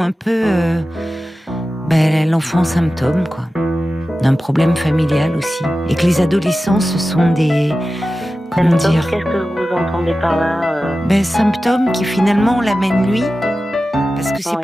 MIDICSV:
0, 0, Header, 1, 2, 480
1, 0, Start_track
1, 0, Key_signature, 4, "major"
1, 0, Tempo, 519031
1, 403, Time_signature, 4, 2, 24, 8
1, 13306, End_track
2, 0, Start_track
2, 0, Title_t, "Grand piano"
2, 0, Program_c, 0, 0
2, 392, Note_on_c, 0, 40, 54
2, 394, Note_on_c, 0, 52, 53
2, 613, Control_c, 0, 64, 127
2, 806, Note_off_c, 0, 40, 0
2, 806, Note_off_c, 0, 52, 0
2, 878, Note_on_c, 0, 56, 41
2, 883, Note_on_c, 0, 64, 44
2, 893, Control_c, 0, 64, 0
2, 893, Note_on_c, 0, 71, 44
2, 1144, Note_off_c, 0, 56, 0
2, 1148, Note_off_c, 0, 64, 0
2, 1155, Note_off_c, 0, 71, 0
2, 1361, Note_on_c, 0, 47, 51
2, 1364, Note_on_c, 0, 35, 56
2, 1771, Note_off_c, 0, 47, 0
2, 1773, Note_off_c, 0, 35, 0
2, 1852, Note_on_c, 0, 56, 38
2, 1855, Note_on_c, 0, 64, 44
2, 1860, Note_on_c, 0, 71, 39
2, 2115, Note_off_c, 0, 56, 0
2, 2117, Note_off_c, 0, 64, 0
2, 2120, Note_off_c, 0, 71, 0
2, 2336, Note_on_c, 0, 40, 67
2, 2336, Note_on_c, 0, 52, 54
2, 2510, Control_c, 0, 64, 127
2, 2740, Note_off_c, 0, 40, 0
2, 2740, Note_off_c, 0, 52, 0
2, 2804, Note_on_c, 0, 57, 50
2, 2810, Note_on_c, 0, 63, 51
2, 2810, Note_on_c, 0, 71, 52
2, 2818, Control_c, 0, 64, 0
2, 3069, Note_off_c, 0, 57, 0
2, 3073, Note_off_c, 0, 63, 0
2, 3074, Note_off_c, 0, 71, 0
2, 3286, Note_on_c, 0, 52, 75
2, 3288, Note_on_c, 0, 40, 69
2, 3695, Note_off_c, 0, 52, 0
2, 3696, Note_off_c, 0, 40, 0
2, 3775, Note_on_c, 0, 57, 41
2, 3780, Note_on_c, 0, 63, 46
2, 3781, Note_on_c, 0, 71, 46
2, 4037, Note_off_c, 0, 57, 0
2, 4041, Note_off_c, 0, 63, 0
2, 4041, Note_off_c, 0, 71, 0
2, 4243, Note_on_c, 0, 73, 71
2, 4246, Note_on_c, 0, 40, 64
2, 4246, Note_on_c, 0, 52, 60
2, 4417, Control_c, 0, 64, 127
2, 4538, Note_on_c, 0, 71, 56
2, 4541, Note_off_c, 0, 73, 0
2, 4655, Note_off_c, 0, 40, 0
2, 4655, Note_off_c, 0, 52, 0
2, 4721, Note_off_c, 0, 71, 0
2, 4729, Note_on_c, 0, 73, 74
2, 4730, Note_on_c, 0, 56, 38
2, 4733, Note_on_c, 0, 64, 41
2, 4735, Note_on_c, 0, 71, 45
2, 4736, Control_c, 0, 64, 0
2, 4993, Note_off_c, 0, 56, 0
2, 4996, Note_off_c, 0, 64, 0
2, 4997, Note_off_c, 0, 71, 0
2, 5021, Note_on_c, 0, 71, 78
2, 5024, Note_off_c, 0, 73, 0
2, 5207, Note_off_c, 0, 71, 0
2, 5212, Note_on_c, 0, 76, 73
2, 5215, Note_on_c, 0, 40, 70
2, 5216, Note_on_c, 0, 52, 61
2, 5367, Control_c, 0, 64, 127
2, 5506, Note_off_c, 0, 76, 0
2, 5510, Note_on_c, 0, 72, 63
2, 5619, Note_off_c, 0, 40, 0
2, 5620, Note_off_c, 0, 52, 0
2, 5691, Note_off_c, 0, 72, 0
2, 5692, Note_on_c, 0, 73, 62
2, 5694, Note_on_c, 0, 55, 33
2, 5699, Control_c, 0, 64, 0
2, 5700, Note_on_c, 0, 61, 36
2, 5703, Note_on_c, 0, 70, 46
2, 5956, Note_off_c, 0, 55, 0
2, 5960, Note_off_c, 0, 61, 0
2, 5963, Note_off_c, 0, 70, 0
2, 5973, Note_on_c, 0, 75, 78
2, 5985, Note_off_c, 0, 73, 0
2, 6165, Note_on_c, 0, 30, 60
2, 6166, Note_on_c, 0, 42, 64
2, 6355, Control_c, 0, 64, 127
2, 6574, Note_off_c, 0, 30, 0
2, 6574, Note_off_c, 0, 42, 0
2, 6640, Note_on_c, 0, 57, 44
2, 6640, Note_on_c, 0, 59, 44
2, 6641, Note_on_c, 0, 78, 74
2, 6642, Note_off_c, 0, 75, 0
2, 6649, Note_on_c, 0, 71, 42
2, 6659, Control_c, 0, 64, 0
2, 6905, Note_off_c, 0, 57, 0
2, 6905, Note_off_c, 0, 59, 0
2, 6912, Note_off_c, 0, 71, 0
2, 6935, Note_on_c, 0, 76, 78
2, 6940, Note_off_c, 0, 78, 0
2, 7122, Note_on_c, 0, 47, 55
2, 7123, Note_off_c, 0, 76, 0
2, 7123, Note_on_c, 0, 35, 57
2, 7126, Note_on_c, 0, 75, 66
2, 7416, Note_on_c, 0, 78, 75
2, 7422, Note_off_c, 0, 75, 0
2, 7532, Note_off_c, 0, 35, 0
2, 7532, Note_off_c, 0, 47, 0
2, 7592, Note_on_c, 0, 57, 37
2, 7601, Note_on_c, 0, 59, 36
2, 7601, Note_on_c, 0, 71, 40
2, 7860, Note_off_c, 0, 57, 0
2, 7866, Note_off_c, 0, 59, 0
2, 7866, Note_off_c, 0, 71, 0
2, 7879, Note_on_c, 0, 81, 77
2, 7898, Note_off_c, 0, 78, 0
2, 8065, Note_on_c, 0, 73, 74
2, 8067, Note_on_c, 0, 52, 62
2, 8068, Note_on_c, 0, 40, 59
2, 8074, Note_off_c, 0, 81, 0
2, 8261, Control_c, 0, 64, 127
2, 8363, Note_on_c, 0, 71, 54
2, 8371, Note_off_c, 0, 73, 0
2, 8482, Note_off_c, 0, 52, 0
2, 8483, Note_off_c, 0, 40, 0
2, 8553, Note_off_c, 0, 71, 0
2, 8560, Note_on_c, 0, 59, 42
2, 8562, Note_on_c, 0, 56, 39
2, 8562, Note_on_c, 0, 73, 76
2, 8567, Note_on_c, 0, 71, 48
2, 8574, Control_c, 0, 64, 0
2, 8825, Note_off_c, 0, 59, 0
2, 8826, Note_off_c, 0, 56, 0
2, 8830, Note_off_c, 0, 71, 0
2, 8847, Note_on_c, 0, 71, 75
2, 8859, Note_off_c, 0, 73, 0
2, 9028, Note_on_c, 0, 52, 60
2, 9031, Note_on_c, 0, 40, 73
2, 9032, Note_on_c, 0, 76, 73
2, 9038, Note_off_c, 0, 71, 0
2, 9213, Control_c, 0, 64, 127
2, 9334, Note_off_c, 0, 76, 0
2, 9338, Note_on_c, 0, 73, 63
2, 9442, Note_off_c, 0, 52, 0
2, 9444, Note_off_c, 0, 40, 0
2, 9520, Note_on_c, 0, 55, 41
2, 9523, Note_off_c, 0, 73, 0
2, 9523, Note_on_c, 0, 61, 43
2, 9524, Note_on_c, 0, 75, 76
2, 9529, Note_on_c, 0, 70, 51
2, 9536, Control_c, 0, 64, 0
2, 9784, Note_off_c, 0, 55, 0
2, 9787, Note_off_c, 0, 61, 0
2, 9791, Note_off_c, 0, 70, 0
2, 9819, Note_off_c, 0, 75, 0
2, 9823, Note_on_c, 0, 76, 80
2, 10004, Note_on_c, 0, 52, 59
2, 10006, Note_on_c, 0, 40, 62
2, 10156, Control_c, 0, 64, 127
2, 10411, Note_off_c, 0, 52, 0
2, 10412, Note_off_c, 0, 40, 0
2, 10484, Note_off_c, 0, 76, 0
2, 10487, Note_on_c, 0, 56, 47
2, 10490, Note_on_c, 0, 59, 53
2, 10490, Note_on_c, 0, 80, 87
2, 10494, Control_c, 0, 64, 0
2, 10500, Note_on_c, 0, 71, 56
2, 10750, Note_off_c, 0, 56, 0
2, 10751, Note_off_c, 0, 59, 0
2, 10758, Note_off_c, 0, 71, 0
2, 10781, Note_off_c, 0, 80, 0
2, 10786, Note_on_c, 0, 78, 89
2, 10966, Note_off_c, 0, 78, 0
2, 10973, Note_on_c, 0, 76, 71
2, 10974, Note_on_c, 0, 35, 67
2, 10974, Note_on_c, 0, 47, 64
2, 11262, Note_off_c, 0, 76, 0
2, 11271, Note_on_c, 0, 80, 77
2, 11376, Note_off_c, 0, 35, 0
2, 11376, Note_off_c, 0, 47, 0
2, 11446, Note_on_c, 0, 48, 63
2, 11447, Note_on_c, 0, 36, 64
2, 11743, Note_off_c, 0, 80, 0
2, 11743, Note_on_c, 0, 83, 88
2, 11827, Note_off_c, 0, 48, 0
2, 11828, Note_off_c, 0, 36, 0
2, 11923, Note_off_c, 0, 83, 0
2, 11932, Note_on_c, 0, 76, 81
2, 11933, Note_on_c, 0, 47, 65
2, 11936, Note_on_c, 0, 35, 60
2, 12096, Control_c, 0, 64, 127
2, 12219, Note_on_c, 0, 74, 75
2, 12221, Note_off_c, 0, 76, 0
2, 12334, Note_off_c, 0, 47, 0
2, 12336, Note_off_c, 0, 35, 0
2, 12401, Note_off_c, 0, 74, 0
2, 12407, Control_c, 0, 64, 0
2, 12410, Note_on_c, 0, 76, 90
2, 12413, Note_on_c, 0, 71, 59
2, 12414, Note_on_c, 0, 62, 51
2, 12416, Note_on_c, 0, 56, 57
2, 12673, Note_off_c, 0, 62, 0
2, 12673, Note_off_c, 0, 71, 0
2, 12674, Note_off_c, 0, 56, 0
2, 12700, Note_off_c, 0, 76, 0
2, 12701, Note_on_c, 0, 74, 85
2, 12881, Note_off_c, 0, 74, 0
2, 12886, Note_on_c, 0, 37, 62
2, 12886, Note_on_c, 0, 81, 92
2, 12891, Note_on_c, 0, 49, 77
2, 13082, Control_c, 0, 64, 127
2, 13177, Note_off_c, 0, 81, 0
2, 13183, Note_on_c, 0, 76, 83
2, 13290, Note_off_c, 0, 37, 0
2, 13292, Note_off_c, 0, 49, 0
2, 13306, Note_off_c, 0, 76, 0
2, 13306, End_track
0, 0, End_of_file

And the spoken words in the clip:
un peu ben, l'enfant symptôme, quoi, d'un problème familial aussi. Et que les adolescents, ce sont des comment Symptômes, dire Qu'est-ce que vous entendez par là euh, ben, symptômes qui finalement l'amènent lui. Parce que c'est Oui.